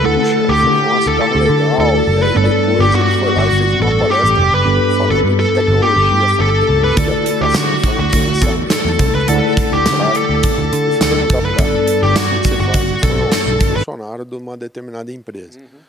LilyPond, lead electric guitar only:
\new Staff \with { instrumentName = "Lead electric guitar" } { \time 4/4 \key d \major \tempo 4 = 104 a'8. g'4 a'16 a'4 a'8. b'16 | a'8. g'16 fis'8. fis'8. a'8 g'8. b'16~ | b'8. a'8 a'8. g'4 a'8. b'16 | a'8. g'16 fis'8. fis'8. a'8 a'8. b'16 |
a'8. g'8. a'4. a'8. b'16 | a'8. g'16 fis'8. fis'8. a'8 a'8. b'16 | }